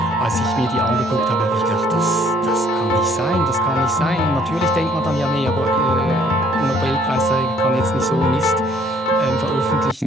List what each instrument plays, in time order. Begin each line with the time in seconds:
Already playing: tanpura A2 E3 A3, santur C5 F5 A5 D#6
0.01 santur C6
0.11 santur A#5, tabla na
0.22 santur G#5, tabla ke
0.32 tanpura A3, santur A5, tabla tin, tabla ge
0.45 santur F5
0.56 santur G#5
0.67 santur E5
0.76 santur F5, tabla tin, tabla ge
0.84 tanpura A3, santur E5
0.89 santur D#5
0.98 santur E5
1.10 santur C5
1.19 santur D#5, tabla te
1.30 santur A#4
1.37 tanpura A2, santur C5, tabla te
1.52 santur A4
1.61 santur A#4, tabla tin
1.73 santur G#4
1.83 santur A4, tabla na
1.90 tanpura E3
1.94 santur F4
2.04 santur G#4, tabla tin
2.16 santur A4
2.26 tabla na
2.42 tanpura A3
2.48 santur A#4, tabla tin
2.69 tabla na
2.90 tanpura A3, santur C5, tabla na, tabla ge
2.97 santur C5
3.03 santur C5
3.09 santur C5
3.16 santur C5
3.22 santur C5
3.33 santur E5, tabla tin, tabla ge
3.46 tanpura A2
3.54 tabla na
3.70 santur G#5
3.76 santur F5, tabla na, tabla ge
3.97 tanpura E3, tabla te
4.18 santur D#5, tabla na, tabla ge
4.40 tabla te
4.48 tanpura A3
4.61 santur C5, tabla na, tabla ge
4.99 tanpura A3
5.03 tabla tin, tabla ge
5.25 tabla na
5.35 tabla ke
5.46 santur A#4, tabla tin, tabla ge
5.52 tanpura A2
5.56 santur A4
5.66 santur C5, tabla na
5.77 santur A#4, tabla ke
5.88 santur G#4, tabla tin, tabla ge
5.99 santur F5
6.04 tanpura E3
6.10 santur D#5, tabla na
6.21 santur E5
6.30 tabla na, tabla ge
6.42 santur G#5
6.53 tanpura A3, santur A5
6.63 santur E5
6.74 santur F5, tabla tin, tabla ge
6.86 santur G#5
6.94 santur A5, tabla na
7.06 tanpura A3, santur F5
7.16 santur C5, tabla tin, tabla ge
7.57 tanpura A2, santur C5, tabla na
7.79 santur A#4, tabla tin, tabla ge
8.00 santur A4, tabla ke
8.09 tanpura E3
8.21 santur A#4, tabla tin, tabla ge
8.43 santur A4, tabla na, tabla ge
8.59 tanpura A3
9.06 santur C5, tabla na
9.11 tanpura A3
9.27 santur A#4, tabla tin, tabla ge
9.48 santur A4, tabla ke
9.61 tanpura A2, santur C5
9.69 santur A#4, tabla tin, tabla ge